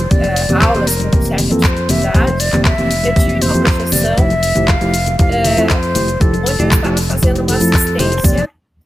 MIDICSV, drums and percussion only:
0, 0, Header, 1, 2, 480
1, 0, Start_track
1, 0, Key_signature, -1, "major"
1, 0, Tempo, 508475
1, 104, Time_signature, 4, 2, 24, 8
1, 7989, End_track
2, 0, Start_track
2, 0, Title_t, "Drums"
2, 103, Note_on_c, 9, 42, 85
2, 104, Note_on_c, 9, 36, 114
2, 108, Note_on_c, 9, 82, 39
2, 197, Note_off_c, 9, 42, 0
2, 199, Note_off_c, 9, 36, 0
2, 202, Note_off_c, 9, 82, 0
2, 221, Note_on_c, 9, 63, 90
2, 225, Note_on_c, 9, 42, 37
2, 229, Note_on_c, 9, 82, 19
2, 316, Note_off_c, 9, 63, 0
2, 319, Note_off_c, 9, 42, 0
2, 324, Note_off_c, 9, 82, 0
2, 343, Note_on_c, 9, 46, 104
2, 348, Note_on_c, 9, 82, 71
2, 438, Note_off_c, 9, 46, 0
2, 442, Note_off_c, 9, 82, 0
2, 463, Note_on_c, 9, 42, 37
2, 468, Note_on_c, 9, 82, 29
2, 471, Note_on_c, 9, 64, 84
2, 558, Note_off_c, 9, 42, 0
2, 562, Note_off_c, 9, 82, 0
2, 566, Note_off_c, 9, 64, 0
2, 582, Note_on_c, 9, 39, 105
2, 583, Note_on_c, 9, 63, 70
2, 584, Note_on_c, 9, 36, 107
2, 584, Note_on_c, 9, 42, 83
2, 589, Note_on_c, 9, 82, 39
2, 676, Note_off_c, 9, 39, 0
2, 677, Note_off_c, 9, 63, 0
2, 678, Note_off_c, 9, 36, 0
2, 679, Note_off_c, 9, 42, 0
2, 683, Note_off_c, 9, 82, 0
2, 704, Note_on_c, 9, 42, 38
2, 708, Note_on_c, 9, 82, 20
2, 798, Note_off_c, 9, 42, 0
2, 803, Note_off_c, 9, 82, 0
2, 823, Note_on_c, 9, 46, 103
2, 827, Note_on_c, 9, 82, 68
2, 917, Note_off_c, 9, 46, 0
2, 922, Note_off_c, 9, 82, 0
2, 941, Note_on_c, 9, 63, 87
2, 945, Note_on_c, 9, 42, 38
2, 949, Note_on_c, 9, 82, 29
2, 1035, Note_off_c, 9, 63, 0
2, 1039, Note_off_c, 9, 42, 0
2, 1043, Note_off_c, 9, 82, 0
2, 1063, Note_on_c, 9, 42, 81
2, 1064, Note_on_c, 9, 36, 125
2, 1067, Note_on_c, 9, 82, 41
2, 1157, Note_off_c, 9, 42, 0
2, 1159, Note_off_c, 9, 36, 0
2, 1162, Note_off_c, 9, 82, 0
2, 1184, Note_on_c, 9, 42, 37
2, 1188, Note_on_c, 9, 82, 21
2, 1278, Note_off_c, 9, 42, 0
2, 1282, Note_off_c, 9, 82, 0
2, 1302, Note_on_c, 9, 64, 74
2, 1305, Note_on_c, 9, 46, 103
2, 1309, Note_on_c, 9, 82, 69
2, 1397, Note_off_c, 9, 64, 0
2, 1399, Note_off_c, 9, 46, 0
2, 1403, Note_off_c, 9, 82, 0
2, 1425, Note_on_c, 9, 42, 35
2, 1429, Note_on_c, 9, 63, 68
2, 1429, Note_on_c, 9, 82, 32
2, 1519, Note_off_c, 9, 42, 0
2, 1523, Note_off_c, 9, 63, 0
2, 1524, Note_off_c, 9, 82, 0
2, 1544, Note_on_c, 9, 39, 114
2, 1545, Note_on_c, 9, 36, 105
2, 1546, Note_on_c, 9, 42, 87
2, 1550, Note_on_c, 9, 82, 42
2, 1638, Note_off_c, 9, 39, 0
2, 1640, Note_off_c, 9, 36, 0
2, 1640, Note_off_c, 9, 42, 0
2, 1645, Note_off_c, 9, 82, 0
2, 1667, Note_on_c, 9, 42, 35
2, 1671, Note_on_c, 9, 82, 20
2, 1761, Note_off_c, 9, 42, 0
2, 1766, Note_off_c, 9, 82, 0
2, 1781, Note_on_c, 9, 64, 75
2, 1784, Note_on_c, 9, 46, 110
2, 1788, Note_on_c, 9, 82, 73
2, 1793, Note_on_c, 9, 63, 87
2, 1875, Note_off_c, 9, 64, 0
2, 1878, Note_off_c, 9, 46, 0
2, 1883, Note_off_c, 9, 82, 0
2, 1887, Note_off_c, 9, 63, 0
2, 1905, Note_on_c, 9, 42, 35
2, 1910, Note_on_c, 9, 82, 31
2, 1999, Note_off_c, 9, 42, 0
2, 2004, Note_off_c, 9, 82, 0
2, 2025, Note_on_c, 9, 36, 117
2, 2026, Note_on_c, 9, 42, 83
2, 2031, Note_on_c, 9, 82, 42
2, 2119, Note_off_c, 9, 36, 0
2, 2121, Note_off_c, 9, 42, 0
2, 2125, Note_off_c, 9, 82, 0
2, 2145, Note_on_c, 9, 42, 34
2, 2146, Note_on_c, 9, 63, 86
2, 2149, Note_on_c, 9, 82, 21
2, 2240, Note_off_c, 9, 42, 0
2, 2240, Note_off_c, 9, 63, 0
2, 2244, Note_off_c, 9, 82, 0
2, 2264, Note_on_c, 9, 46, 105
2, 2268, Note_on_c, 9, 82, 70
2, 2358, Note_off_c, 9, 46, 0
2, 2363, Note_off_c, 9, 82, 0
2, 2385, Note_on_c, 9, 39, 34
2, 2387, Note_on_c, 9, 42, 37
2, 2387, Note_on_c, 9, 64, 87
2, 2392, Note_on_c, 9, 82, 31
2, 2479, Note_off_c, 9, 39, 0
2, 2481, Note_off_c, 9, 42, 0
2, 2481, Note_off_c, 9, 64, 0
2, 2486, Note_off_c, 9, 82, 0
2, 2503, Note_on_c, 9, 39, 104
2, 2504, Note_on_c, 9, 63, 66
2, 2506, Note_on_c, 9, 36, 100
2, 2506, Note_on_c, 9, 42, 80
2, 2510, Note_on_c, 9, 82, 40
2, 2598, Note_off_c, 9, 39, 0
2, 2599, Note_off_c, 9, 63, 0
2, 2600, Note_off_c, 9, 36, 0
2, 2600, Note_off_c, 9, 42, 0
2, 2605, Note_off_c, 9, 82, 0
2, 2626, Note_on_c, 9, 42, 36
2, 2630, Note_on_c, 9, 82, 21
2, 2720, Note_off_c, 9, 42, 0
2, 2725, Note_off_c, 9, 82, 0
2, 2744, Note_on_c, 9, 46, 104
2, 2748, Note_on_c, 9, 82, 68
2, 2838, Note_off_c, 9, 46, 0
2, 2842, Note_off_c, 9, 82, 0
2, 2865, Note_on_c, 9, 63, 96
2, 2867, Note_on_c, 9, 42, 36
2, 2871, Note_on_c, 9, 82, 31
2, 2960, Note_off_c, 9, 63, 0
2, 2961, Note_off_c, 9, 42, 0
2, 2965, Note_off_c, 9, 82, 0
2, 2985, Note_on_c, 9, 36, 122
2, 2985, Note_on_c, 9, 42, 78
2, 2989, Note_on_c, 9, 82, 40
2, 3079, Note_off_c, 9, 42, 0
2, 3080, Note_off_c, 9, 36, 0
2, 3084, Note_off_c, 9, 82, 0
2, 3107, Note_on_c, 9, 42, 35
2, 3111, Note_on_c, 9, 82, 20
2, 3201, Note_off_c, 9, 42, 0
2, 3206, Note_off_c, 9, 82, 0
2, 3223, Note_on_c, 9, 64, 70
2, 3224, Note_on_c, 9, 46, 102
2, 3229, Note_on_c, 9, 82, 70
2, 3317, Note_off_c, 9, 64, 0
2, 3319, Note_off_c, 9, 46, 0
2, 3323, Note_off_c, 9, 82, 0
2, 3342, Note_on_c, 9, 42, 36
2, 3345, Note_on_c, 9, 63, 67
2, 3346, Note_on_c, 9, 82, 32
2, 3437, Note_off_c, 9, 42, 0
2, 3440, Note_off_c, 9, 63, 0
2, 3441, Note_off_c, 9, 82, 0
2, 3460, Note_on_c, 9, 39, 110
2, 3463, Note_on_c, 9, 42, 83
2, 3465, Note_on_c, 9, 36, 96
2, 3467, Note_on_c, 9, 82, 39
2, 3555, Note_off_c, 9, 39, 0
2, 3557, Note_off_c, 9, 42, 0
2, 3559, Note_off_c, 9, 36, 0
2, 3562, Note_off_c, 9, 82, 0
2, 3583, Note_on_c, 9, 42, 37
2, 3588, Note_on_c, 9, 82, 21
2, 3678, Note_off_c, 9, 42, 0
2, 3682, Note_off_c, 9, 82, 0
2, 3699, Note_on_c, 9, 63, 83
2, 3701, Note_on_c, 9, 46, 105
2, 3706, Note_on_c, 9, 82, 74
2, 3710, Note_on_c, 9, 64, 81
2, 3793, Note_off_c, 9, 63, 0
2, 3796, Note_off_c, 9, 46, 0
2, 3800, Note_off_c, 9, 82, 0
2, 3804, Note_off_c, 9, 64, 0
2, 3823, Note_on_c, 9, 42, 33
2, 3827, Note_on_c, 9, 82, 29
2, 3917, Note_off_c, 9, 42, 0
2, 3921, Note_off_c, 9, 82, 0
2, 3942, Note_on_c, 9, 42, 84
2, 3944, Note_on_c, 9, 36, 112
2, 3946, Note_on_c, 9, 62, 46
2, 3946, Note_on_c, 9, 82, 45
2, 4036, Note_off_c, 9, 42, 0
2, 4038, Note_off_c, 9, 36, 0
2, 4041, Note_off_c, 9, 62, 0
2, 4041, Note_off_c, 9, 82, 0
2, 4061, Note_on_c, 9, 42, 35
2, 4066, Note_on_c, 9, 82, 21
2, 4069, Note_on_c, 9, 63, 85
2, 4156, Note_off_c, 9, 42, 0
2, 4160, Note_off_c, 9, 82, 0
2, 4163, Note_off_c, 9, 63, 0
2, 4180, Note_on_c, 9, 46, 99
2, 4184, Note_on_c, 9, 82, 74
2, 4274, Note_off_c, 9, 46, 0
2, 4279, Note_off_c, 9, 82, 0
2, 4300, Note_on_c, 9, 42, 37
2, 4302, Note_on_c, 9, 64, 86
2, 4305, Note_on_c, 9, 82, 32
2, 4395, Note_off_c, 9, 42, 0
2, 4396, Note_off_c, 9, 64, 0
2, 4399, Note_off_c, 9, 82, 0
2, 4418, Note_on_c, 9, 39, 99
2, 4421, Note_on_c, 9, 42, 77
2, 4423, Note_on_c, 9, 36, 97
2, 4425, Note_on_c, 9, 82, 41
2, 4428, Note_on_c, 9, 63, 67
2, 4433, Note_on_c, 9, 62, 64
2, 4513, Note_off_c, 9, 39, 0
2, 4515, Note_off_c, 9, 42, 0
2, 4518, Note_off_c, 9, 36, 0
2, 4520, Note_off_c, 9, 82, 0
2, 4523, Note_off_c, 9, 63, 0
2, 4528, Note_off_c, 9, 62, 0
2, 4540, Note_on_c, 9, 42, 36
2, 4545, Note_on_c, 9, 82, 21
2, 4635, Note_off_c, 9, 42, 0
2, 4639, Note_off_c, 9, 82, 0
2, 4660, Note_on_c, 9, 46, 97
2, 4664, Note_on_c, 9, 82, 73
2, 4754, Note_off_c, 9, 46, 0
2, 4759, Note_off_c, 9, 82, 0
2, 4780, Note_on_c, 9, 42, 37
2, 4785, Note_on_c, 9, 82, 31
2, 4787, Note_on_c, 9, 63, 82
2, 4789, Note_on_c, 9, 62, 46
2, 4875, Note_off_c, 9, 42, 0
2, 4879, Note_off_c, 9, 82, 0
2, 4881, Note_off_c, 9, 63, 0
2, 4883, Note_off_c, 9, 62, 0
2, 4900, Note_on_c, 9, 42, 79
2, 4903, Note_on_c, 9, 36, 122
2, 4905, Note_on_c, 9, 82, 42
2, 4995, Note_off_c, 9, 42, 0
2, 4997, Note_off_c, 9, 36, 0
2, 4999, Note_off_c, 9, 82, 0
2, 5022, Note_on_c, 9, 42, 36
2, 5026, Note_on_c, 9, 82, 20
2, 5116, Note_off_c, 9, 42, 0
2, 5121, Note_off_c, 9, 82, 0
2, 5138, Note_on_c, 9, 64, 80
2, 5140, Note_on_c, 9, 46, 99
2, 5145, Note_on_c, 9, 82, 72
2, 5232, Note_off_c, 9, 64, 0
2, 5235, Note_off_c, 9, 46, 0
2, 5239, Note_off_c, 9, 82, 0
2, 5261, Note_on_c, 9, 42, 36
2, 5265, Note_on_c, 9, 82, 33
2, 5267, Note_on_c, 9, 63, 63
2, 5270, Note_on_c, 9, 62, 78
2, 5355, Note_off_c, 9, 42, 0
2, 5360, Note_off_c, 9, 82, 0
2, 5362, Note_off_c, 9, 63, 0
2, 5364, Note_off_c, 9, 62, 0
2, 5377, Note_on_c, 9, 39, 106
2, 5379, Note_on_c, 9, 42, 85
2, 5383, Note_on_c, 9, 36, 95
2, 5384, Note_on_c, 9, 82, 44
2, 5471, Note_off_c, 9, 39, 0
2, 5474, Note_off_c, 9, 42, 0
2, 5477, Note_off_c, 9, 36, 0
2, 5478, Note_off_c, 9, 82, 0
2, 5500, Note_on_c, 9, 42, 37
2, 5504, Note_on_c, 9, 82, 22
2, 5594, Note_off_c, 9, 42, 0
2, 5599, Note_off_c, 9, 82, 0
2, 5617, Note_on_c, 9, 46, 101
2, 5618, Note_on_c, 9, 64, 79
2, 5619, Note_on_c, 9, 62, 43
2, 5622, Note_on_c, 9, 82, 75
2, 5629, Note_on_c, 9, 63, 91
2, 5712, Note_off_c, 9, 46, 0
2, 5712, Note_off_c, 9, 64, 0
2, 5713, Note_off_c, 9, 62, 0
2, 5716, Note_off_c, 9, 82, 0
2, 5724, Note_off_c, 9, 63, 0
2, 5741, Note_on_c, 9, 42, 35
2, 5746, Note_on_c, 9, 82, 31
2, 5836, Note_off_c, 9, 42, 0
2, 5840, Note_off_c, 9, 82, 0
2, 5862, Note_on_c, 9, 42, 88
2, 5863, Note_on_c, 9, 36, 109
2, 5866, Note_on_c, 9, 82, 47
2, 5956, Note_off_c, 9, 42, 0
2, 5957, Note_off_c, 9, 36, 0
2, 5961, Note_off_c, 9, 82, 0
2, 5980, Note_on_c, 9, 63, 85
2, 5984, Note_on_c, 9, 42, 37
2, 5988, Note_on_c, 9, 82, 21
2, 6075, Note_off_c, 9, 63, 0
2, 6078, Note_off_c, 9, 42, 0
2, 6083, Note_off_c, 9, 82, 0
2, 6102, Note_on_c, 9, 46, 96
2, 6102, Note_on_c, 9, 62, 68
2, 6106, Note_on_c, 9, 82, 78
2, 6196, Note_off_c, 9, 46, 0
2, 6196, Note_off_c, 9, 62, 0
2, 6201, Note_off_c, 9, 82, 0
2, 6224, Note_on_c, 9, 64, 86
2, 6225, Note_on_c, 9, 42, 36
2, 6230, Note_on_c, 9, 82, 34
2, 6319, Note_off_c, 9, 64, 0
2, 6320, Note_off_c, 9, 42, 0
2, 6324, Note_off_c, 9, 82, 0
2, 6339, Note_on_c, 9, 39, 101
2, 6341, Note_on_c, 9, 42, 80
2, 6343, Note_on_c, 9, 36, 100
2, 6344, Note_on_c, 9, 63, 64
2, 6346, Note_on_c, 9, 82, 43
2, 6433, Note_off_c, 9, 39, 0
2, 6436, Note_off_c, 9, 42, 0
2, 6437, Note_off_c, 9, 36, 0
2, 6438, Note_off_c, 9, 63, 0
2, 6440, Note_off_c, 9, 82, 0
2, 6460, Note_on_c, 9, 62, 46
2, 6463, Note_on_c, 9, 42, 38
2, 6467, Note_on_c, 9, 82, 23
2, 6554, Note_off_c, 9, 62, 0
2, 6557, Note_off_c, 9, 42, 0
2, 6562, Note_off_c, 9, 82, 0
2, 6578, Note_on_c, 9, 46, 100
2, 6583, Note_on_c, 9, 82, 76
2, 6673, Note_off_c, 9, 46, 0
2, 6677, Note_off_c, 9, 82, 0
2, 6696, Note_on_c, 9, 63, 88
2, 6701, Note_on_c, 9, 42, 36
2, 6705, Note_on_c, 9, 82, 33
2, 6791, Note_off_c, 9, 63, 0
2, 6795, Note_off_c, 9, 42, 0
2, 6799, Note_off_c, 9, 82, 0
2, 6822, Note_on_c, 9, 36, 111
2, 6823, Note_on_c, 9, 42, 82
2, 6827, Note_on_c, 9, 82, 43
2, 6916, Note_off_c, 9, 36, 0
2, 6917, Note_off_c, 9, 42, 0
2, 6922, Note_off_c, 9, 82, 0
2, 6942, Note_on_c, 9, 42, 38
2, 6947, Note_on_c, 9, 82, 22
2, 6948, Note_on_c, 9, 62, 69
2, 7037, Note_off_c, 9, 42, 0
2, 7041, Note_off_c, 9, 82, 0
2, 7042, Note_off_c, 9, 62, 0
2, 7061, Note_on_c, 9, 64, 74
2, 7064, Note_on_c, 9, 46, 92
2, 7068, Note_on_c, 9, 82, 75
2, 7156, Note_off_c, 9, 64, 0
2, 7158, Note_off_c, 9, 46, 0
2, 7163, Note_off_c, 9, 82, 0
2, 7184, Note_on_c, 9, 42, 38
2, 7184, Note_on_c, 9, 63, 61
2, 7189, Note_on_c, 9, 82, 33
2, 7279, Note_off_c, 9, 42, 0
2, 7279, Note_off_c, 9, 63, 0
2, 7283, Note_off_c, 9, 82, 0
2, 7297, Note_on_c, 9, 62, 46
2, 7301, Note_on_c, 9, 36, 96
2, 7302, Note_on_c, 9, 39, 104
2, 7304, Note_on_c, 9, 42, 88
2, 7309, Note_on_c, 9, 82, 44
2, 7391, Note_off_c, 9, 62, 0
2, 7396, Note_off_c, 9, 36, 0
2, 7396, Note_off_c, 9, 39, 0
2, 7399, Note_off_c, 9, 42, 0
2, 7403, Note_off_c, 9, 82, 0
2, 7426, Note_on_c, 9, 42, 37
2, 7431, Note_on_c, 9, 82, 22
2, 7521, Note_off_c, 9, 42, 0
2, 7525, Note_off_c, 9, 82, 0
2, 7544, Note_on_c, 9, 46, 95
2, 7544, Note_on_c, 9, 63, 87
2, 7547, Note_on_c, 9, 64, 80
2, 7549, Note_on_c, 9, 82, 79
2, 7638, Note_off_c, 9, 63, 0
2, 7639, Note_off_c, 9, 46, 0
2, 7641, Note_off_c, 9, 64, 0
2, 7643, Note_off_c, 9, 82, 0
2, 7665, Note_on_c, 9, 42, 38
2, 7669, Note_on_c, 9, 82, 33
2, 7759, Note_off_c, 9, 42, 0
2, 7764, Note_off_c, 9, 82, 0
2, 7782, Note_on_c, 9, 36, 110
2, 7783, Note_on_c, 9, 42, 93
2, 7785, Note_on_c, 9, 62, 69
2, 7788, Note_on_c, 9, 82, 47
2, 7876, Note_off_c, 9, 36, 0
2, 7878, Note_off_c, 9, 42, 0
2, 7880, Note_off_c, 9, 62, 0
2, 7882, Note_off_c, 9, 82, 0
2, 7906, Note_on_c, 9, 42, 39
2, 7908, Note_on_c, 9, 63, 90
2, 7910, Note_on_c, 9, 82, 22
2, 7989, Note_off_c, 9, 42, 0
2, 7989, Note_off_c, 9, 63, 0
2, 7989, Note_off_c, 9, 82, 0
2, 7989, End_track
0, 0, End_of_file